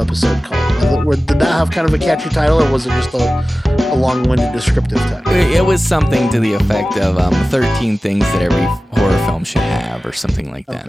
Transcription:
Already playing: E2
0.10 muted clean electric guitar stroke
0.23 C#2 E4 G4 B4, muted clean electric guitar stroke, snare, closed hi-hat
0.52 D#1 C#4 F#4 G4 G#4 B4, open hi-hat
0.69 muted clean electric guitar stroke, kick, snare
0.81 E1 G#3 D4 F#4, kick, closed hi-hat
1.11 muted clean electric guitar stroke, closed hi-hat
1.28 E1 G#3 D4 G#4, kick
1.41 G#3 D4 F#4, muted fingered electric bass stroke, snare, closed hi-hat
1.58 E2, muted clean electric guitar stroke
1.70 G#3 D4 G#4, closed hi-hat
1.87 D2, muted clean electric guitar stroke, kick, snare
2.00 G3 C#4 F4, closed hi-hat
2.12 G#3 D4 F#4
2.18 snare
2.30 B1, muted clean electric guitar stroke, closed hi-hat
2.47 muted clean electric guitar stroke, kick, snare
2.59 G#1 F#4 G#4 B4, muted clean electric guitar stroke, snare, closed hi-hat
2.78 snare
2.89 D#1 G#3 D4 F#4 G#4 B4, open hi-hat
3.07 muted clean electric guitar stroke
3.19 E1 G#3 D4 F#4, closed hi-hat
3.48 muted clean electric guitar stroke, closed hi-hat
3.65 E1 G#3 D4 G#4, kick
3.78 G#3 D4 F#4, muted fingered electric bass stroke, snare, closed hi-hat
3.95 E2, muted clean electric guitar stroke
4.08 G#3 D4 G#4, snare, closed hi-hat
4.24 D2, muted clean electric guitar stroke, kick
4.37 G#3 D4 F#4, kick, closed hi-hat
4.67 B1, muted clean electric guitar stroke, kick, snare, closed hi-hat
4.83 muted clean electric guitar stroke
4.95 G#1 F#4 G#4 B4, muted clean electric guitar stroke, snare, closed hi-hat
5.25 G#1 G#3 D4 E4 F#4 G4 B4, open hi-hat
5.42 muted clean electric guitar stroke, kick, snare
5.55 A1 C#4 G4 B4, kick, closed hi-hat
5.84 muted clean electric guitar stroke, closed hi-hat
6.01 A1 C#4 G4 C#5, kick
6.14 C#4 G4 B4, muted fingered electric bass stroke, snare, closed hi-hat
6.31 A2, muted clean electric guitar stroke
6.43 C#4 G4 C#5, open hi-hat
6.60 G2, muted clean electric guitar stroke, kick, snare
6.72 C4 F#4 A#4, closed hi-hat
6.85 C#4 G4 B4
6.90 snare
7.02 E2, muted clean electric guitar stroke, closed hi-hat
7.19 muted clean electric guitar stroke, kick, snare
7.32 C#2 E4 G4 B4, muted clean electric guitar stroke, snare, closed hi-hat
7.50 snare
7.61 G#1 C#4 E4 G4 B4 C#5, open hi-hat
7.79 muted clean electric guitar stroke
8.20 A1 C#4 E4 G4 C#5, kick, snare, crash
8.50 A1 C#4 E4 G4 B4 C#5, kick, snare
8.96 A1 C#4 E4 G4 C#5, kick, snare
9.08 A1 C#4 E4 G4 B4 C#5, kick, snare
9.56 A1 C#4 E4 G4 B4 C#5, kick, snare, crash
10.29 E1, kick, closed hi-hat

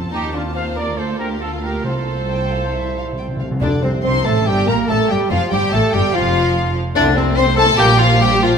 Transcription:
Already playing: F1 F2 C4 F4 A5
0.11 D#2 D#4 G4
0.33 D4 F4
0.54 C5 F5
0.75 A#4 D5
0.96 D2 A#3 A4 C5 F5
1.18 G4 A#4
1.40 F4 A4
1.62 G4 A#4
1.84 C2 C3 A3 A4 C5
2.29 G5
2.51 F5
2.73 C3 G3 E4 E5
2.82 C3
2.98 C3 F5
3.06 C3
3.13 C3
3.18 C3 G5
3.28 C3
3.36 C3 F5
3.44 C3
3.51 C3
3.61 D2 F2 D3 D4 D5
3.82 C2 C3 C4 C5
4.03 C2 C3 C4 C5 C6
4.25 A1 A2 A3 A4 A5
4.46 G1 G2 G3 G4 G5
4.67 A#1 A#2 A#3 A#4 A#5
4.87 A1 A2 A3 A4 A5
5.09 G1 G2 G3 G4 G5
5.30 F1 F2 F3 F4 F5
5.51 G1 G2 G3 G4 G5
5.72 A1 A2 A3 A4 A5
5.92 G1 G2 G3 G4 G5
6.13 F1 F2 F3 F4 F5
6.95 C2 C3 D3 A3 C4 D4 E4 D5 A6
7.06 A3 C4
7.15 C3 C4 E4 C5
7.27 A3 C4
7.37 C4 E4 C5 C6
7.48 A3 C4
7.57 A3 C4 E4 A4 A5
7.68 A3 C4
7.77 A#1 A#2 F3 G3 A#3 F4 G4 G5 G6
7.89 G3 G4
7.99 F3 F4 F5
8.11 G3 G4
8.20 F3 G3 F4 G4 G5
8.31 G3 G4
8.42 F3 F4 F5
8.53 G3 G4

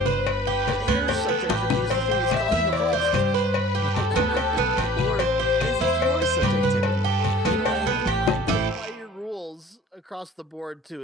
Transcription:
Already playing: G1 C5
0.05 B4, high conga, short guiro
0.26 B4, cowbell, high conga, long guiro, claves
0.47 G4, high conga
0.67 cowbell, high conga, short guiro
0.88 D2 B3, cowbell, high conga, low conga, short guiro, claves
1.03 G#4
1.08 G4 A4, cowbell, high conga, low conga, long guiro
1.28 B3, high conga
1.49 A1 G4 B4, cowbell, high bongo, high conga, short guiro
1.70 low bongo, high conga, short guiro, claves
1.90 C4 C5, cowbell, high conga, long guiro
2.11 G4, high conga
2.31 E5, cowbell, high conga, short guiro, claves
2.51 E2 E4, high conga, short guiro
2.72 D5, cowbell, high conga, long guiro
2.93 C5, high conga
3.13 G2 G4 C5, cowbell, high conga, short guiro, claves
3.34 B4, short guiro
3.54 B4, cowbell, high conga, long guiro, claves
3.75 G4, high conga
3.95 A4, cowbell, high conga, short guiro
4.16 D2 B3, cowbell, high conga, low conga, short guiro, claves
4.37 G4, cowbell, high conga, long guiro
4.57 B1 B3, high conga
4.77 A1 G4 B4, cowbell, high conga, short guiro
4.99 high conga, short guiro, claves
5.18 C4 C5, cowbell, high conga, long guiro
5.39 G4, high conga
5.60 cowbell, high conga, short guiro, claves
5.80 E2 E4, high conga, short guiro
6.01 cowbell, high conga, long guiro
6.22 C5, high conga
6.41 G2 G4 B4, cowbell, high conga, short guiro, claves
6.63 B4, high conga, short guiro
6.83 A4, cowbell, high conga, long guiro, claves
7.04 G4, high conga
7.24 cowbell, high conga, short guiro
7.45 D2 B3, cowbell, high conga, low conga, short guiro, claves
7.65 G4, cowbell, high conga, long guiro
7.86 B1 B3, high conga
8.06 A1 G4, cowbell, high conga, short guiro
8.27 A4, high bongo, high conga, short guiro, claves
8.47 A1 A3 E4 G4 C5, low bongo, low conga, long guiro, claves

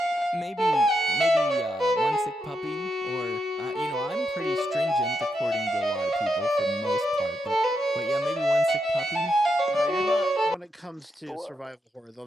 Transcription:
Already playing: F5
0.58 A4
0.75 G#5
0.90 F#5
1.21 E5
1.36 D5
1.50 C#5
1.80 B4
1.98 A4
2.12 G#4
2.45 F#4
3.76 A4
3.94 B4
4.10 C#5
4.42 F#4
4.58 D5
4.73 E5
4.89 G#5
5.04 F#5
5.21 D5
5.35 E5
5.52 F#5
5.67 F5
5.83 D#5
5.97 C#5
6.13 F5
6.26 D#5
6.42 D5
6.57 C#5
6.86 B4
7.03 D5
7.17 C#5
7.48 A4
7.63 B4
7.78 C#5
8.08 C#5
8.24 D5
8.38 E5
8.68 F#5
8.84 E5
8.99 F#5
9.15 A5
9.28 G#5
9.45 F5
9.59 C#5
9.75 D5
9.90 F#4
10.07 D5
10.22 C#5
10.38 A4

